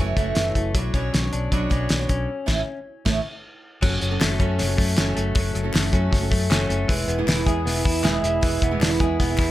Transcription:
Already playing: fingered electric bass F#1, clean electric guitar A3 C#4
0.00 clean electric guitar E3, steel-string acoustic guitar F#3 A3 E4 F#4 C#5
0.16 fingered electric bass F#1, steel-string acoustic guitar F#3 A3 E4 F#4 C#5, clean electric guitar A3, kick, closed hi-hat
0.35 fingered electric bass F#1, clean electric guitar E3, snare, closed hi-hat
0.48 steel-string acoustic guitar E4 F#4 C#5
0.55 fingered electric bass F#1, clean electric guitar A3, kick, closed hi-hat
0.75 fingered electric bass B1, clean electric guitar F#3, steel-string acoustic guitar B3 D4 F#4 C#5, kick, closed hi-hat
0.94 fingered electric bass B1, steel-string acoustic guitar B2 F#3 B3 D4 F#4 C#5, clean electric guitar C#4, kick, closed hi-hat
1.13 fingered electric bass B1, clean electric guitar F#3, snare, closed hi-hat
1.22 steel-string acoustic guitar B3 D4 F#4 C#5
1.33 fingered electric bass B1, clean electric guitar D4, closed hi-hat
1.52 fingered electric bass B1, steel-string acoustic guitar B2 F#3 B3 D4 F#4 C#5, clean electric guitar F#3, kick, closed hi-hat
1.69 fingered electric bass B1, steel-string acoustic guitar B2 F#3 B3 D4 F#4 C#5, clean electric guitar C#4, kick, closed hi-hat
1.89 fingered electric bass B1, clean electric guitar F#3, snare, closed hi-hat
1.98 steel-string acoustic guitar B3 D4 F#4 C#5
2.09 fingered electric bass B1, clean electric guitar C#4, kick, closed hi-hat
2.46 fingered electric bass A1, steel-string acoustic guitar A3 B3 E4 A4 C#5, kick, snare, crash
3.05 fingered electric bass A1, steel-string acoustic guitar A3 B3 E4 A4 C#5, kick, snare, crash
3.81 fingered electric bass F#1, steel-string acoustic guitar F#3 C#4 F#4 A4, clean electric guitar F#3, kick, crash
4.02 fingered electric bass F#1, clean electric guitar F#3, hi-hat pedal, open hi-hat
4.11 steel-string acoustic guitar F#3 C#4 F#4 A4
4.20 fingered electric bass F#1, clean electric guitar A3, snare, clap, hi-hat pedal, open hi-hat
4.39 fingered electric bass F#2, steel-string acoustic guitar F#3 C#4 F#4 A4, clean electric guitar C#4, kick, hi-hat pedal, open hi-hat
4.59 fingered electric bass F#1, clean electric guitar F#3, snare, hi-hat pedal, open hi-hat
4.68 steel-string acoustic guitar C#4 F#4 A4
4.77 fingered electric bass F#2, clean electric guitar A3, kick, hi-hat pedal, open hi-hat
4.97 fingered electric bass F#1, steel-string acoustic guitar F#3 C#4 F#4 A4, clean electric guitar C#4, snare, clap, hi-hat pedal, open hi-hat
5.16 fingered electric bass F#1, clean electric guitar A3, hi-hat pedal, open hi-hat
5.35 fingered electric bass F#1, clean electric guitar F#3, steel-string acoustic guitar F#3 C#4 F#4 A4, kick, hi-hat pedal, open hi-hat
5.55 fingered electric bass F#1, clean electric guitar F#3, hi-hat pedal, open hi-hat
5.63 steel-string acoustic guitar F#3 C#4 F#4 A4
5.74 fingered electric bass F#1, clean electric guitar A3, snare, clap, hi-hat pedal, open hi-hat
5.91 fingered electric bass F#2, steel-string acoustic guitar F#3 C#4 F#4 A4, clean electric guitar C#4, kick, hi-hat pedal, open hi-hat
6.11 fingered electric bass F#1, clean electric guitar F#3, kick, snare, hi-hat pedal, open hi-hat
6.20 steel-string acoustic guitar C#4 F#4 A4
6.31 fingered electric bass F#2, clean electric guitar A3, kick, hi-hat pedal, open hi-hat
6.50 fingered electric bass F#1, steel-string acoustic guitar F#3 C#4 F#4 A4, clean electric guitar C#4, snare, clap, hi-hat pedal, open hi-hat
6.69 fingered electric bass F#1, clean electric guitar A3, hi-hat pedal, open hi-hat
6.88 fingered electric bass E1, clean electric guitar E3, steel-string acoustic guitar G#3 B3 E4 G#4, kick, hi-hat pedal, open hi-hat
7.08 fingered electric bass E1, clean electric guitar B3, hi-hat pedal, open hi-hat
7.18 steel-string acoustic guitar E3 G#3 B3 E4 G#4
7.27 fingered electric bass E1, clean electric guitar E4, snare, clap, hi-hat pedal, open hi-hat
7.45 fingered electric bass E2, steel-string acoustic guitar G#3 B3 E4 G#4, clean electric guitar G#4, kick, hi-hat pedal, open hi-hat
7.65 fingered electric bass E1, clean electric guitar B3, snare, hi-hat pedal, open hi-hat
7.73 steel-string acoustic guitar B3 E4 G#4
7.85 fingered electric bass E2, clean electric guitar E4, kick, hi-hat pedal, open hi-hat
8.03 fingered electric bass E1, steel-string acoustic guitar E3 G#3 B3 E4 G#4, clean electric guitar G#4, snare, clap, hi-hat pedal, open hi-hat
8.23 fingered electric bass E1, clean electric guitar E4, hi-hat pedal, open hi-hat
8.41 fingered electric bass E1, clean electric guitar E3, steel-string acoustic guitar G#3 B3 E4 G#4, kick, hi-hat pedal, open hi-hat
8.62 fingered electric bass E1, clean electric guitar B3, kick, hi-hat pedal, open hi-hat
8.71 steel-string acoustic guitar E3 G#3 B3 E4 G#4
8.80 fingered electric bass E1, clean electric guitar D4, snare, clap, hi-hat pedal, open hi-hat
8.91 clean electric guitar E4
9.00 fingered electric bass E2, steel-string acoustic guitar G#3 B3 E4 G#4, clean electric guitar G#4, kick, hi-hat pedal, open hi-hat
9.20 fingered electric bass E1, clean electric guitar B3, kick, snare, hi-hat pedal, open hi-hat
9.29 steel-string acoustic guitar B3 E4 G#4
9.38 fingered electric bass E2, clean electric guitar E4, kick, clap, hi-hat pedal, open hi-hat

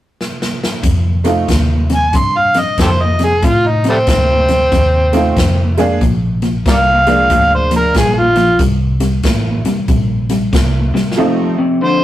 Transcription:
0.21 snare
0.42 snare
0.64 snare
0.83 clean electric guitar F2 C3, fingered electric bass F2, kick, closed hi-hat
1.24 clean electric guitar F2 C3, honky-tonk piano A3 C4 D#4 F4, snare, closed hi-hat
1.48 fingered electric bass D#2, clean electric guitar F2 D3, kick, snare, closed hi-hat
1.90 clean electric guitar F2 C3, snare, closed hi-hat
1.95 harmonica G#5
2.13 clean electric guitar F2 C3, fingered electric bass G2, harmonica C6, kick, closed hi-hat
2.38 harmonica F5
2.54 clean electric guitar F2 C3, snare, closed hi-hat
2.59 harmonica D#5
2.78 fingered electric bass F2, clean electric guitar F2 D3, harmonica G4 A4 C5, kick, snare, closed hi-hat
3.03 harmonica D#5
3.19 clean electric guitar F2 C3, snare, closed hi-hat
3.24 harmonica G#4
3.42 clean electric guitar F2 C3, fingered electric bass A2, kick, closed hi-hat
3.46 harmonica F4
3.67 harmonica D#4
3.84 clean electric guitar F2 C3, snare, closed hi-hat
3.89 harmonica G3 A3 C4
4.07 fingered electric bass D2, clean electric guitar F2 D3, kick, snare, closed hi-hat
4.48 clean electric guitar F2 C3, snare, closed hi-hat
4.72 fingered electric bass D#2, clean electric guitar F2 C3, kick, snare, closed hi-hat
5.13 clean electric guitar F2 C3, honky-tonk piano A3 C4 D#4 F4, snare, closed hi-hat
5.37 fingered electric bass F2, clean electric guitar F2 D3, kick, snare, closed hi-hat
5.77 clean electric guitar F2 C3, honky-tonk piano G#3 A#3 D4 G#4, snare, closed hi-hat
6.01 fingered electric bass A#1, clean electric guitar A#2 F3, kick, closed hi-hat
6.42 clean electric guitar A#2 F3, snare, closed hi-hat
6.66 fingered electric bass C2, clean electric guitar A#2 G3, harmonica A#4 D5 F5, kick, snare, closed hi-hat
7.07 clean electric guitar A#2 F3, honky-tonk piano G#3 A#3 D4 F4, snare, closed hi-hat
7.30 fingered electric bass D2, clean electric guitar A#2 F3, kick, closed hi-hat
7.55 harmonica C5
7.71 clean electric guitar A#2 F3, snare, closed hi-hat
7.76 harmonica A#4
7.94 fingered electric bass A#1, clean electric guitar A#2 G3, harmonica G#4, kick, snare, closed hi-hat
8.19 harmonica F4
8.36 clean electric guitar A#2 F3, snare, closed hi-hat
8.59 fingered electric bass C2, clean electric guitar C3 G3, kick, closed hi-hat
9.00 clean electric guitar C3 G3, snare, closed hi-hat
9.23 fingered electric bass A1, clean electric guitar C3 A3, kick, snare, closed hi-hat
9.65 clean electric guitar C3 G3, muted fingered electric bass stroke, snare, closed hi-hat
9.88 fingered electric bass A#1, clean electric guitar C3 G3, kick, closed hi-hat
10.29 clean electric guitar C3 G3, snare, closed hi-hat
10.53 fingered electric bass C2, clean electric guitar C3 A3, kick, snare, closed hi-hat
10.94 clean electric guitar C3 G3, snare
11.12 snare
11.16 clean electric guitar F2 C3, honky-tonk piano F3 A3 C4 D#4
11.58 clean electric guitar F2 C3
11.81 clean electric guitar F2 D3, harmonica C5

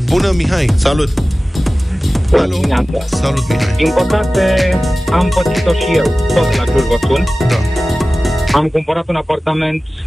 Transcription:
0.08 fm bass E1, closed hi-hat, tambourine
0.20 kick, closed hi-hat, tambourine
0.33 closed hi-hat, tambourine, high conga
0.44 fm bass E1, kick
0.58 tambourine
0.69 kick, closed hi-hat, tambourine
0.81 fm bass F#1, closed hi-hat, tambourine
0.93 high conga
1.07 tambourine
1.17 fm bass F#1, kick, closed hi-hat, tambourine
1.31 closed hi-hat, tambourine
1.55 fm bass F#1, closed hi-hat, tambourine, high conga
1.66 kick, closed hi-hat, tambourine
1.80 closed hi-hat, tambourine
2.03 fm bass F#1, closed hi-hat, tambourine
2.15 kick, closed hi-hat
2.28 closed hi-hat, tambourine, high conga
2.39 fm bass F#2
2.53 tambourine
2.63 kick, closed hi-hat, tambourine
2.77 fm bass C#2, closed hi-hat, tambourine
2.88 high conga
3.01 tambourine
3.13 fm bass B1, upright piano B3 F#4 A#4 B4 D#5, analog synth pad A#5, kick, closed hi-hat, tambourine, cabasa, high woodblock
3.26 closed hi-hat, tambourine, cabasa
3.37 open hi-hat, high woodblock
3.50 fm bass B1, upright piano B3 F#4 A#4 B4 D#5, tambourine, high conga, cabasa
3.61 kick, clap, closed hi-hat, tambourine, cabasa
3.74 closed hi-hat, tambourine, cabasa
3.86 upright piano B3 F#4 A#4 B4 D#5, open hi-hat
3.99 fm bass B1, closed hi-hat, tambourine, cabasa
4.10 upright piano B3 F#4 A#4 B4 D#5, kick, closed hi-hat, tambourine, cabasa, high woodblock
4.23 closed hi-hat, tambourine, high conga, cabasa
4.35 fm bass B1, upright piano B3 F#4 A#4 B4 D#5, kick, open hi-hat
4.48 tambourine, cabasa
4.59 kick, clap, closed hi-hat, tambourine, cabasa
4.72 fm bass F#1, upright piano B3 F#4 A#4 B4 D#5, closed hi-hat, tambourine, cabasa
4.83 open hi-hat, high conga
4.96 tambourine, cabasa
5.07 fm bass G#1, upright piano G#3 F#4 G#4 B4 D#5, kick, closed hi-hat, tambourine, cabasa, high woodblock
5.21 closed hi-hat, tambourine, cabasa
5.32 open hi-hat, high woodblock
5.45 fm bass G#1, upright piano G#3 F#4 G#4 B4 D#5, closed hi-hat, tambourine, high conga, cabasa
5.56 kick, clap, closed hi-hat, cabasa
5.70 closed hi-hat, tambourine, cabasa
5.81 upright piano G#3 F#4 G#4 B4 D#5, open hi-hat
5.94 fm bass G#1, closed hi-hat, tambourine, cabasa
6.05 upright piano G#3 F#4 G#4 B4 D#5, kick, closed hi-hat, tambourine, cabasa
6.18 closed hi-hat, tambourine, high conga, cabasa
6.30 fm bass G#1, upright piano G#3 F#4 G#4 B4 D#5, open hi-hat
6.43 tambourine, cabasa
6.53 kick, clap, closed hi-hat, tambourine, cabasa
6.66 fm bass E1, upright piano E3 F#4 G#4 B4 D#5, closed hi-hat, tambourine, cabasa
6.78 open hi-hat, high conga
6.91 tambourine, cabasa
7.02 fm bass E1, upright piano E3 F#4 G#4 D#5 E5, kick, closed hi-hat, tambourine, cabasa, high woodblock
7.16 closed hi-hat, tambourine, cabasa
7.27 open hi-hat, high woodblock
7.40 fm bass E1, upright piano E3 F#4 G#4 D#5 E5, closed hi-hat, tambourine, high conga, cabasa
7.51 kick, clap, closed hi-hat, tambourine, cabasa
7.65 closed hi-hat, tambourine, cabasa
7.76 upright piano E3 F#4 G#4 D#5 E5, open hi-hat
7.89 fm bass E1, closed hi-hat, tambourine, cabasa
8.00 upright piano E3 F#4 G#4 D#5 E5, kick, closed hi-hat, tambourine, cabasa, high woodblock
8.13 closed hi-hat, tambourine, high conga, cabasa
8.25 fm bass E1, upright piano E3 F#4 G#4 D#5 E5, kick, open hi-hat
8.38 tambourine, cabasa
8.49 kick, clap, closed hi-hat, tambourine, cabasa

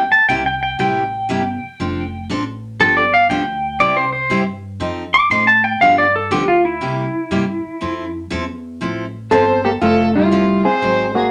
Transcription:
Already playing: pedal steel guitar G5
0.12 pedal steel guitar A5, muted upright bass stroke
0.29 upright bass C2, steel-string acoustic guitar C3 G3 A#3 E4 G4, pedal steel guitar G5
0.46 pedal steel guitar G5
0.63 pedal steel guitar G5
0.79 upright bass A1, steel-string acoustic guitar C3 G3 A#3 E4 G4, pedal steel guitar G5
1.29 upright bass G1, steel-string acoustic guitar C3 G3 A#3 E4 G4
1.63 muted upright bass stroke
1.80 upright bass F1, steel-string acoustic guitar F3 C4 D4 A4
2.30 upright bass A1, steel-string acoustic guitar F3 C4 D4 A4
2.80 upright bass G1, steel-string acoustic guitar D3 F3 B3 D4 G4, pedal steel guitar A4
2.97 pedal steel guitar D5
3.14 pedal steel guitar F5
3.29 upright bass D2, steel-string acoustic guitar D3 F3 B3 D4 G4, pedal steel guitar G5
3.80 upright bass C2, steel-string acoustic guitar C3 G3 C4 E4 G4, pedal steel guitar D5
3.97 pedal steel guitar C5
4.13 pedal steel guitar C5
4.30 upright bass G2, steel-string acoustic guitar C3 G3 C4 E4 G4
4.80 upright bass F2, steel-string acoustic guitar F3 C4 D#4 A4
5.14 pedal steel guitar D6
5.30 upright bass A2, steel-string acoustic guitar F3 C4 D#4 A4, pedal steel guitar C6
5.47 pedal steel guitar A5
5.64 pedal steel guitar G5
5.80 upright bass G2, steel-string acoustic guitar D3 F3 B3 D4 G4, pedal steel guitar F5
5.98 pedal steel guitar D5
6.16 pedal steel guitar A4
6.31 upright bass D2, steel-string acoustic guitar D3 F3 B3 D4 G4, pedal steel guitar G4
6.48 pedal steel guitar F4
6.65 pedal steel guitar E4
6.81 upright bass C2, steel-string acoustic guitar C3 G3 A#3 E4 G4
7.14 muted upright bass stroke
7.31 upright bass G2, steel-string acoustic guitar C3 G3 A#3 E4 G4
7.65 muted upright bass stroke
7.81 upright bass F2, steel-string acoustic guitar F3 C4 E4 A4
8.30 upright bass E2, steel-string acoustic guitar F3 C4 E4 A4
8.81 upright bass A1, steel-string acoustic guitar F3 C4 E4 A4
9.31 upright bass G1, steel-string acoustic guitar F3 C4 E4 A4, hollow-body jazz guitar C4 A4, fiddle C5
9.65 hollow-body jazz guitar A#3 G4, fiddle A4
9.81 upright bass F1, steel-string acoustic guitar F3 C4 E4 A4, hollow-body jazz guitar A3 F4, fiddle A4
10.15 hollow-body jazz guitar G3 E4, fiddle F4
10.32 steel-string acoustic guitar F3 C4 E4 A4
10.65 hollow-body jazz guitar C4 G#4, fiddle C5
10.82 upright bass G#1, steel-string acoustic guitar D#3 F#3 C4 D#4 G#4
11.15 hollow-body jazz guitar A#3 F#4, fiddle G#4

